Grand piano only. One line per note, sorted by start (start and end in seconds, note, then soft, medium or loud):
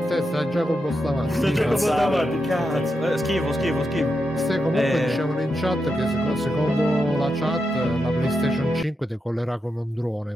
0.00 0.86 G#2 soft
0.00 0.92 D#3 soft
0.00 0.13 C4 soft
0.00 0.53 D#4 soft
0.00 0.53 F4 soft
0.13 0.51 C4 soft
0.53 0.87 C4 soft
0.53 0.87 D#4 soft
0.53 0.87 F4 soft
0.90 3.16 D#2 soft
1.30 1.91 A#2 soft
1.68 2.02 A#3 soft
1.68 2.03 C#4 soft
1.68 2.03 G4 soft
2.06 2.40 A#3 soft
2.06 2.41 C#4 soft
2.06 2.41 G4 soft
2.46 2.82 A#3 soft
2.84 3.18 A#3 soft
2.84 3.18 C#4 soft
2.84 3.18 G4 soft
3.22 5.48 D#2 soft
3.59 4.20 A#2 soft
3.97 4.32 A#3 soft
3.97 4.32 C#4 soft
3.97 4.32 G4 soft
4.36 4.70 A#3 soft
4.36 4.71 C#4 soft
4.36 4.71 G4 soft
4.74 5.11 A#3 soft
5.13 5.47 A#3 soft
5.13 5.48 C#4 soft
5.13 5.48 G4 soft
5.50 7.80 E2 soft
5.89 6.51 B2 soft
6.28 6.63 G#3 soft
6.28 6.64 B3 soft
6.28 6.64 G#4 soft
6.67 7.02 G#3 soft
6.67 7.03 B3 soft
6.67 7.03 G#4 soft
7.07 7.44 G#3 soft
7.46 7.81 G#3 soft
7.46 7.81 B3 soft
7.46 7.81 G#4 soft
7.84 8.83 E2 medium
8.24 8.83 B2 soft
8.62 8.83 G#3 soft
8.62 8.83 B3 soft
8.62 8.83 G#4 soft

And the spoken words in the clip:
Stai, stai, stai già col boss davanti. Sto Devi giocando pensare, davanti, cazzo. Eh, schivo, schivo, schivo. Stai, comunque Eh. dicevano in chat che seco- secondo la chat la PlayStation 5 decollerà come un drone